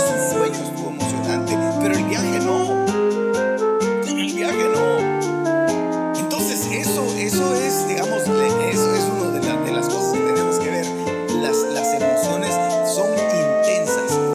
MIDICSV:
0, 0, Header, 1, 5, 480
1, 0, Start_track
1, 0, Tempo, 468019
1, 67, Time_signature, 4, 2, 24, 8
1, 14702, End_track
2, 0, Start_track
2, 0, Title_t, "Alto flute"
2, 0, Program_c, 0, 73
2, 0, Note_on_c, 0, 73, 107
2, 108, Note_on_c, 0, 72, 91
2, 123, Note_off_c, 0, 73, 0
2, 327, Note_off_c, 0, 72, 0
2, 347, Note_on_c, 0, 69, 85
2, 479, Note_off_c, 0, 69, 0
2, 1289, Note_on_c, 0, 65, 83
2, 1545, Note_on_c, 0, 64, 68
2, 1560, Note_off_c, 0, 65, 0
2, 1766, Note_off_c, 0, 64, 0
2, 1777, Note_on_c, 0, 62, 79
2, 2022, Note_on_c, 0, 63, 74
2, 2037, Note_off_c, 0, 62, 0
2, 2244, Note_off_c, 0, 63, 0
2, 2260, Note_on_c, 0, 65, 82
2, 2510, Note_on_c, 0, 66, 81
2, 2526, Note_off_c, 0, 65, 0
2, 2722, Note_off_c, 0, 66, 0
2, 2728, Note_on_c, 0, 67, 99
2, 2978, Note_on_c, 0, 68, 84
2, 2994, Note_off_c, 0, 67, 0
2, 3202, Note_off_c, 0, 68, 0
2, 3220, Note_on_c, 0, 70, 77
2, 3456, Note_on_c, 0, 72, 92
2, 3471, Note_off_c, 0, 70, 0
2, 3678, Note_off_c, 0, 72, 0
2, 3684, Note_on_c, 0, 69, 96
2, 3937, Note_on_c, 0, 70, 86
2, 3952, Note_off_c, 0, 69, 0
2, 4161, Note_off_c, 0, 70, 0
2, 4172, Note_on_c, 0, 62, 46
2, 4425, Note_on_c, 0, 65, 83
2, 4440, Note_off_c, 0, 62, 0
2, 4652, Note_on_c, 0, 69, 99
2, 4667, Note_off_c, 0, 65, 0
2, 4886, Note_on_c, 0, 70, 91
2, 4901, Note_off_c, 0, 69, 0
2, 5129, Note_on_c, 0, 67, 83
2, 5144, Note_off_c, 0, 70, 0
2, 5384, Note_on_c, 0, 65, 77
2, 5399, Note_off_c, 0, 67, 0
2, 5593, Note_on_c, 0, 64, 82
2, 5608, Note_off_c, 0, 65, 0
2, 5852, Note_on_c, 0, 63, 81
2, 5868, Note_off_c, 0, 64, 0
2, 6798, Note_off_c, 0, 63, 0
2, 7519, Note_on_c, 0, 66, 78
2, 7786, Note_on_c, 0, 67, 76
2, 7801, Note_off_c, 0, 66, 0
2, 8244, Note_on_c, 0, 72, 86
2, 8260, Note_off_c, 0, 67, 0
2, 8474, Note_off_c, 0, 72, 0
2, 8485, Note_on_c, 0, 69, 103
2, 8736, Note_on_c, 0, 70, 87
2, 8751, Note_off_c, 0, 69, 0
2, 8959, Note_off_c, 0, 70, 0
2, 8965, Note_on_c, 0, 69, 97
2, 9206, Note_on_c, 0, 67, 80
2, 9221, Note_off_c, 0, 69, 0
2, 9443, Note_on_c, 0, 65, 82
2, 9458, Note_off_c, 0, 67, 0
2, 9701, Note_on_c, 0, 63, 78
2, 9717, Note_off_c, 0, 65, 0
2, 9913, Note_off_c, 0, 63, 0
2, 9919, Note_on_c, 0, 65, 78
2, 10177, Note_on_c, 0, 67, 84
2, 10192, Note_off_c, 0, 65, 0
2, 10398, Note_on_c, 0, 69, 100
2, 10414, Note_off_c, 0, 67, 0
2, 10870, Note_off_c, 0, 69, 0
2, 11607, Note_on_c, 0, 65, 70
2, 11773, Note_on_c, 0, 69, 68
2, 11788, Note_off_c, 0, 65, 0
2, 11930, Note_on_c, 0, 72, 76
2, 11946, Note_off_c, 0, 69, 0
2, 12086, Note_on_c, 0, 77, 101
2, 12101, Note_off_c, 0, 72, 0
2, 12305, Note_off_c, 0, 77, 0
2, 12311, Note_on_c, 0, 76, 100
2, 12564, Note_on_c, 0, 74, 77
2, 12580, Note_off_c, 0, 76, 0
2, 12793, Note_off_c, 0, 74, 0
2, 12804, Note_on_c, 0, 77, 99
2, 13049, Note_on_c, 0, 76, 83
2, 13065, Note_off_c, 0, 77, 0
2, 13273, Note_off_c, 0, 76, 0
2, 13279, Note_on_c, 0, 74, 86
2, 13516, Note_on_c, 0, 75, 89
2, 13532, Note_off_c, 0, 74, 0
2, 14212, Note_off_c, 0, 75, 0
2, 14218, Note_on_c, 0, 71, 88
2, 14479, Note_on_c, 0, 69, 76
2, 14494, Note_off_c, 0, 71, 0
2, 14702, Note_off_c, 0, 69, 0
2, 14702, End_track
3, 0, Start_track
3, 0, Title_t, "Nylon-string guitar"
3, 0, Program_c, 1, 24
3, 0, Note_on_c, 1, 53, 60
3, 0, Note_on_c, 1, 60, 57
3, 0, Note_on_c, 1, 64, 65
3, 64, Note_on_c, 1, 50, 62
3, 294, Note_off_c, 1, 53, 0
3, 300, Note_off_c, 1, 60, 0
3, 303, Note_off_c, 1, 64, 0
3, 306, Note_on_c, 1, 53, 54
3, 312, Note_on_c, 1, 60, 57
3, 317, Note_on_c, 1, 64, 60
3, 988, Note_off_c, 1, 53, 0
3, 991, Note_off_c, 1, 60, 0
3, 992, Note_off_c, 1, 64, 0
3, 1001, Note_off_c, 1, 50, 0
3, 1024, Note_on_c, 1, 53, 53
3, 1025, Note_on_c, 1, 45, 66
3, 1028, Note_on_c, 1, 60, 63
3, 1034, Note_on_c, 1, 64, 58
3, 1466, Note_off_c, 1, 53, 0
3, 1469, Note_off_c, 1, 60, 0
3, 1471, Note_off_c, 1, 64, 0
3, 1507, Note_on_c, 1, 53, 53
3, 1513, Note_on_c, 1, 60, 55
3, 1518, Note_on_c, 1, 64, 55
3, 1962, Note_off_c, 1, 45, 0
3, 1967, Note_off_c, 1, 53, 0
3, 1970, Note_off_c, 1, 60, 0
3, 1972, Note_off_c, 1, 64, 0
3, 1984, Note_on_c, 1, 45, 58
3, 1988, Note_on_c, 1, 55, 55
3, 1992, Note_on_c, 1, 60, 49
3, 1993, Note_on_c, 1, 63, 55
3, 2128, Note_off_c, 1, 55, 0
3, 2128, Note_off_c, 1, 60, 0
3, 2130, Note_off_c, 1, 63, 0
3, 2227, Note_on_c, 1, 55, 54
3, 2229, Note_on_c, 1, 60, 56
3, 2234, Note_on_c, 1, 63, 69
3, 2908, Note_off_c, 1, 55, 0
3, 2908, Note_off_c, 1, 60, 0
3, 2911, Note_off_c, 1, 63, 0
3, 2922, Note_off_c, 1, 45, 0
3, 2942, Note_on_c, 1, 56, 74
3, 2947, Note_on_c, 1, 60, 57
3, 2948, Note_on_c, 1, 66, 51
3, 2955, Note_on_c, 1, 70, 62
3, 3386, Note_off_c, 1, 60, 0
3, 3389, Note_off_c, 1, 66, 0
3, 3390, Note_off_c, 1, 70, 0
3, 3419, Note_on_c, 1, 60, 50
3, 3424, Note_on_c, 1, 66, 61
3, 3429, Note_on_c, 1, 70, 60
3, 3880, Note_off_c, 1, 56, 0
3, 3883, Note_off_c, 1, 60, 0
3, 3884, Note_off_c, 1, 66, 0
3, 3888, Note_off_c, 1, 70, 0
3, 3897, Note_on_c, 1, 55, 61
3, 3900, Note_on_c, 1, 58, 50
3, 3904, Note_on_c, 1, 65, 55
3, 3908, Note_on_c, 1, 69, 53
3, 4583, Note_off_c, 1, 58, 0
3, 4586, Note_off_c, 1, 65, 0
3, 4588, Note_off_c, 1, 69, 0
3, 4622, Note_on_c, 1, 58, 65
3, 4625, Note_on_c, 1, 65, 63
3, 4631, Note_on_c, 1, 69, 66
3, 4837, Note_off_c, 1, 55, 0
3, 4861, Note_on_c, 1, 50, 72
3, 5065, Note_off_c, 1, 58, 0
3, 5067, Note_off_c, 1, 65, 0
3, 5068, Note_off_c, 1, 69, 0
3, 5098, Note_on_c, 1, 58, 61
3, 5105, Note_on_c, 1, 65, 57
3, 5109, Note_on_c, 1, 69, 57
3, 5782, Note_off_c, 1, 58, 0
3, 5786, Note_off_c, 1, 65, 0
3, 5788, Note_off_c, 1, 69, 0
3, 5799, Note_off_c, 1, 50, 0
3, 5815, Note_on_c, 1, 53, 60
3, 5819, Note_on_c, 1, 60, 54
3, 5820, Note_on_c, 1, 63, 49
3, 5827, Note_on_c, 1, 68, 60
3, 6298, Note_off_c, 1, 60, 0
3, 6300, Note_off_c, 1, 63, 0
3, 6301, Note_off_c, 1, 68, 0
3, 6541, Note_off_c, 1, 53, 0
3, 6545, Note_on_c, 1, 56, 58
3, 6551, Note_on_c, 1, 62, 57
3, 6554, Note_on_c, 1, 67, 59
3, 6776, Note_on_c, 1, 46, 70
3, 6986, Note_off_c, 1, 56, 0
3, 6989, Note_off_c, 1, 62, 0
3, 6990, Note_off_c, 1, 67, 0
3, 7025, Note_on_c, 1, 56, 56
3, 7032, Note_on_c, 1, 62, 67
3, 7035, Note_on_c, 1, 67, 69
3, 7466, Note_off_c, 1, 56, 0
3, 7468, Note_off_c, 1, 62, 0
3, 7471, Note_off_c, 1, 67, 0
3, 7501, Note_on_c, 1, 55, 59
3, 7504, Note_on_c, 1, 62, 55
3, 7514, Note_on_c, 1, 65, 71
3, 7715, Note_off_c, 1, 46, 0
3, 7747, Note_on_c, 1, 51, 59
3, 8423, Note_off_c, 1, 55, 0
3, 8426, Note_off_c, 1, 62, 0
3, 8427, Note_off_c, 1, 65, 0
3, 8463, Note_on_c, 1, 55, 59
3, 8468, Note_on_c, 1, 62, 65
3, 8476, Note_on_c, 1, 65, 64
3, 8681, Note_off_c, 1, 51, 0
3, 8705, Note_on_c, 1, 46, 69
3, 8905, Note_off_c, 1, 55, 0
3, 8907, Note_off_c, 1, 62, 0
3, 8911, Note_off_c, 1, 65, 0
3, 8939, Note_on_c, 1, 55, 70
3, 8943, Note_on_c, 1, 62, 62
3, 8948, Note_on_c, 1, 65, 63
3, 9622, Note_off_c, 1, 55, 0
3, 9625, Note_off_c, 1, 62, 0
3, 9626, Note_off_c, 1, 65, 0
3, 9640, Note_off_c, 1, 46, 0
3, 9660, Note_on_c, 1, 48, 56
3, 9663, Note_on_c, 1, 51, 55
3, 9666, Note_on_c, 1, 58, 49
3, 9672, Note_on_c, 1, 62, 54
3, 10139, Note_off_c, 1, 51, 0
3, 10141, Note_off_c, 1, 58, 0
3, 10144, Note_off_c, 1, 62, 0
3, 10390, Note_on_c, 1, 60, 59
3, 10394, Note_on_c, 1, 63, 61
3, 10400, Note_on_c, 1, 69, 69
3, 10598, Note_off_c, 1, 48, 0
3, 10624, Note_on_c, 1, 53, 77
3, 10828, Note_off_c, 1, 60, 0
3, 10830, Note_off_c, 1, 63, 0
3, 10832, Note_off_c, 1, 69, 0
3, 10866, Note_on_c, 1, 60, 56
3, 10873, Note_on_c, 1, 63, 55
3, 10876, Note_on_c, 1, 69, 64
3, 11306, Note_off_c, 1, 60, 0
3, 11308, Note_off_c, 1, 63, 0
3, 11311, Note_off_c, 1, 69, 0
3, 11343, Note_on_c, 1, 62, 64
3, 11350, Note_on_c, 1, 72, 73
3, 11351, Note_on_c, 1, 69, 58
3, 11559, Note_off_c, 1, 53, 0
3, 11581, Note_on_c, 1, 58, 69
3, 12265, Note_off_c, 1, 62, 0
3, 12266, Note_off_c, 1, 69, 0
3, 12268, Note_off_c, 1, 72, 0
3, 12304, Note_on_c, 1, 62, 61
3, 12309, Note_on_c, 1, 69, 62
3, 12315, Note_on_c, 1, 72, 71
3, 12518, Note_off_c, 1, 58, 0
3, 12536, Note_on_c, 1, 53, 71
3, 12745, Note_off_c, 1, 62, 0
3, 12746, Note_off_c, 1, 69, 0
3, 12750, Note_off_c, 1, 72, 0
3, 12774, Note_on_c, 1, 62, 56
3, 12778, Note_on_c, 1, 69, 58
3, 12780, Note_on_c, 1, 72, 62
3, 13460, Note_off_c, 1, 62, 0
3, 13462, Note_off_c, 1, 69, 0
3, 13462, Note_off_c, 1, 72, 0
3, 13475, Note_off_c, 1, 53, 0
3, 13495, Note_on_c, 1, 57, 64
3, 13499, Note_on_c, 1, 63, 53
3, 13501, Note_on_c, 1, 67, 57
3, 13507, Note_on_c, 1, 72, 59
3, 13977, Note_off_c, 1, 63, 0
3, 13979, Note_off_c, 1, 67, 0
3, 13982, Note_off_c, 1, 72, 0
3, 14214, Note_on_c, 1, 60, 61
3, 14219, Note_on_c, 1, 66, 58
3, 14221, Note_on_c, 1, 70, 69
3, 14435, Note_off_c, 1, 57, 0
3, 14448, Note_on_c, 1, 50, 72
3, 14660, Note_off_c, 1, 60, 0
3, 14662, Note_off_c, 1, 66, 0
3, 14663, Note_off_c, 1, 70, 0
3, 14702, Note_off_c, 1, 50, 0
3, 14702, End_track
4, 0, Start_track
4, 0, Title_t, "French horn section"
4, 0, Program_c, 2, 60
4, 7737, Note_on_c, 2, 51, 68
4, 7741, Note_on_c, 2, 55, 66
4, 7742, Note_on_c, 2, 65, 80
4, 7743, Note_on_c, 2, 62, 61
4, 9642, Note_off_c, 2, 55, 0
4, 9643, Note_off_c, 2, 65, 0
4, 9661, Note_on_c, 2, 60, 67
4, 9663, Note_on_c, 2, 70, 78
4, 10590, Note_off_c, 2, 51, 0
4, 10593, Note_off_c, 2, 62, 0
4, 10612, Note_off_c, 2, 60, 0
4, 10613, Note_off_c, 2, 70, 0
4, 10629, Note_on_c, 2, 63, 63
4, 10630, Note_on_c, 2, 53, 68
4, 10634, Note_on_c, 2, 69, 72
4, 11576, Note_off_c, 2, 53, 0
4, 11576, Note_off_c, 2, 63, 0
4, 11587, Note_on_c, 2, 50, 78
4, 11588, Note_on_c, 2, 58, 67
4, 11593, Note_on_c, 2, 60, 66
4, 13479, Note_off_c, 2, 69, 0
4, 13485, Note_off_c, 2, 50, 0
4, 13486, Note_off_c, 2, 58, 0
4, 13490, Note_on_c, 2, 55, 61
4, 13494, Note_on_c, 2, 69, 80
4, 14446, Note_off_c, 2, 55, 0
4, 14448, Note_off_c, 2, 69, 0
4, 14469, Note_on_c, 2, 54, 60
4, 14469, Note_on_c, 2, 58, 72
4, 14471, Note_on_c, 2, 62, 60
4, 14702, Note_off_c, 2, 54, 0
4, 14702, Note_off_c, 2, 58, 0
4, 14702, Note_off_c, 2, 60, 0
4, 14702, Note_off_c, 2, 62, 0
4, 14702, End_track
5, 0, Start_track
5, 0, Title_t, "Drums"
5, 62, Note_on_c, 9, 82, 61
5, 164, Note_off_c, 9, 82, 0
5, 310, Note_on_c, 9, 82, 23
5, 412, Note_off_c, 9, 82, 0
5, 545, Note_on_c, 9, 82, 58
5, 648, Note_off_c, 9, 82, 0
5, 785, Note_on_c, 9, 82, 27
5, 888, Note_off_c, 9, 82, 0
5, 1028, Note_on_c, 9, 82, 61
5, 1130, Note_off_c, 9, 82, 0
5, 1265, Note_on_c, 9, 82, 28
5, 1368, Note_off_c, 9, 82, 0
5, 1508, Note_on_c, 9, 82, 58
5, 1611, Note_off_c, 9, 82, 0
5, 1747, Note_on_c, 9, 82, 26
5, 1849, Note_off_c, 9, 82, 0
5, 1984, Note_on_c, 9, 82, 62
5, 2086, Note_off_c, 9, 82, 0
5, 2227, Note_on_c, 9, 82, 24
5, 2330, Note_off_c, 9, 82, 0
5, 2461, Note_on_c, 9, 82, 60
5, 2564, Note_off_c, 9, 82, 0
5, 2711, Note_on_c, 9, 82, 27
5, 2813, Note_off_c, 9, 82, 0
5, 2947, Note_on_c, 9, 82, 58
5, 3050, Note_off_c, 9, 82, 0
5, 3186, Note_on_c, 9, 82, 29
5, 3288, Note_off_c, 9, 82, 0
5, 3425, Note_on_c, 9, 82, 53
5, 3528, Note_off_c, 9, 82, 0
5, 3668, Note_on_c, 9, 82, 26
5, 3770, Note_off_c, 9, 82, 0
5, 3907, Note_on_c, 9, 82, 65
5, 4009, Note_off_c, 9, 82, 0
5, 4147, Note_on_c, 9, 82, 24
5, 4250, Note_off_c, 9, 82, 0
5, 4389, Note_on_c, 9, 82, 65
5, 4491, Note_off_c, 9, 82, 0
5, 4631, Note_on_c, 9, 82, 26
5, 4733, Note_off_c, 9, 82, 0
5, 4867, Note_on_c, 9, 82, 60
5, 4970, Note_off_c, 9, 82, 0
5, 5114, Note_on_c, 9, 82, 26
5, 5216, Note_off_c, 9, 82, 0
5, 5347, Note_on_c, 9, 82, 62
5, 5450, Note_off_c, 9, 82, 0
5, 5587, Note_on_c, 9, 82, 27
5, 5690, Note_off_c, 9, 82, 0
5, 5825, Note_on_c, 9, 82, 67
5, 5927, Note_off_c, 9, 82, 0
5, 6071, Note_on_c, 9, 82, 26
5, 6174, Note_off_c, 9, 82, 0
5, 6306, Note_on_c, 9, 82, 63
5, 6408, Note_off_c, 9, 82, 0
5, 6549, Note_on_c, 9, 82, 27
5, 6651, Note_off_c, 9, 82, 0
5, 6786, Note_on_c, 9, 82, 56
5, 6889, Note_off_c, 9, 82, 0
5, 7031, Note_on_c, 9, 82, 29
5, 7134, Note_off_c, 9, 82, 0
5, 7264, Note_on_c, 9, 82, 56
5, 7367, Note_off_c, 9, 82, 0
5, 7504, Note_on_c, 9, 82, 26
5, 7607, Note_off_c, 9, 82, 0
5, 7742, Note_on_c, 9, 82, 62
5, 7845, Note_off_c, 9, 82, 0
5, 7985, Note_on_c, 9, 82, 26
5, 8088, Note_off_c, 9, 82, 0
5, 8223, Note_on_c, 9, 82, 60
5, 8326, Note_off_c, 9, 82, 0
5, 8462, Note_on_c, 9, 82, 25
5, 8565, Note_off_c, 9, 82, 0
5, 8705, Note_on_c, 9, 82, 64
5, 8808, Note_off_c, 9, 82, 0
5, 8942, Note_on_c, 9, 82, 30
5, 9044, Note_off_c, 9, 82, 0
5, 9183, Note_on_c, 9, 82, 57
5, 9285, Note_off_c, 9, 82, 0
5, 9425, Note_on_c, 9, 82, 24
5, 9527, Note_off_c, 9, 82, 0
5, 9664, Note_on_c, 9, 82, 55
5, 9767, Note_off_c, 9, 82, 0
5, 9909, Note_on_c, 9, 82, 26
5, 10012, Note_off_c, 9, 82, 0
5, 10149, Note_on_c, 9, 82, 69
5, 10251, Note_off_c, 9, 82, 0
5, 10393, Note_on_c, 9, 82, 24
5, 10496, Note_off_c, 9, 82, 0
5, 10626, Note_on_c, 9, 82, 66
5, 10728, Note_off_c, 9, 82, 0
5, 10871, Note_on_c, 9, 82, 27
5, 10973, Note_off_c, 9, 82, 0
5, 11105, Note_on_c, 9, 82, 59
5, 11208, Note_off_c, 9, 82, 0
5, 11343, Note_on_c, 9, 82, 26
5, 11445, Note_off_c, 9, 82, 0
5, 11573, Note_on_c, 9, 82, 63
5, 11676, Note_off_c, 9, 82, 0
5, 11821, Note_on_c, 9, 82, 26
5, 11923, Note_off_c, 9, 82, 0
5, 12052, Note_on_c, 9, 82, 63
5, 12155, Note_off_c, 9, 82, 0
5, 12300, Note_on_c, 9, 82, 27
5, 12402, Note_off_c, 9, 82, 0
5, 12538, Note_on_c, 9, 82, 61
5, 12641, Note_off_c, 9, 82, 0
5, 12780, Note_on_c, 9, 82, 27
5, 12882, Note_off_c, 9, 82, 0
5, 13024, Note_on_c, 9, 82, 60
5, 13126, Note_off_c, 9, 82, 0
5, 13263, Note_on_c, 9, 82, 25
5, 13365, Note_off_c, 9, 82, 0
5, 13504, Note_on_c, 9, 82, 64
5, 13607, Note_off_c, 9, 82, 0
5, 13745, Note_on_c, 9, 82, 26
5, 13848, Note_off_c, 9, 82, 0
5, 13984, Note_on_c, 9, 82, 66
5, 14086, Note_off_c, 9, 82, 0
5, 14228, Note_on_c, 9, 82, 28
5, 14330, Note_off_c, 9, 82, 0
5, 14464, Note_on_c, 9, 82, 64
5, 14567, Note_off_c, 9, 82, 0
5, 14702, End_track
0, 0, End_of_file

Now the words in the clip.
su sueño estuvo emocionante, pero el viaje no. El viaje no. Entonces, eso, eso es, digamos, eso es una de, de, las cosas que tenemos que ver. Las, las emociones son intensas